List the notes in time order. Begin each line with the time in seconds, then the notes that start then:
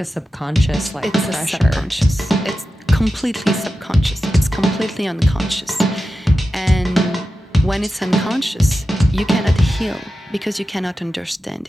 0.56 kick, closed hi-hat
0.74 snare, closed hi-hat
0.85 shaker
1.03 cross-stick, closed hi-hat
1.14 snare, closed hi-hat
1.32 closed hi-hat
1.61 kick
1.72 closed hi-hat
1.90 closed hi-hat
2.02 kick, shaker
2.19 cross-stick, closed hi-hat
2.31 snare, closed hi-hat
2.49 cross-stick, closed hi-hat
2.89 kick, closed hi-hat
3.07 closed hi-hat
3.18 shaker
3.36 cross-stick, closed hi-hat
3.47 snare, closed hi-hat
3.65 closed hi-hat
3.94 kick
4.05 closed hi-hat
4.23 snare, closed hi-hat
4.34 kick, shaker
4.52 cross-stick, closed hi-hat
4.63 snare, closed hi-hat
4.81 cross-stick, closed hi-hat
5.22 kick, closed hi-hat
5.40 snare, closed hi-hat
5.51 shaker
5.69 cross-stick, closed hi-hat
5.80 snare, closed hi-hat
5.98 closed hi-hat
6.27 kick
6.38 closed hi-hat
6.56 closed hi-hat
6.67 kick, shaker
6.85 cross-stick, closed hi-hat
6.96 snare, closed hi-hat
7.14 cross-stick, closed hi-hat
7.55 kick, closed hi-hat
7.73 closed hi-hat
7.84 shaker
8.02 cross-stick, closed hi-hat
8.13 snare, closed hi-hat
8.31 closed hi-hat
8.60 kick
8.71 closed hi-hat
8.89 snare, closed hi-hat
8.96 closed hi-hat
9.00 kick, closed hi-hat, shaker
9.06 closed hi-hat
9.10 closed hi-hat
9.18 cross-stick, closed hi-hat
9.29 snare, closed hi-hat
9.47 kick, cross-stick, closed hi-hat
9.58 kick, crash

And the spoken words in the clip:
a subconscious like it's a pressure. subconscious it's completely subconscious it's completely unconscious and when it's unconscious you cannot heal because you cannot understand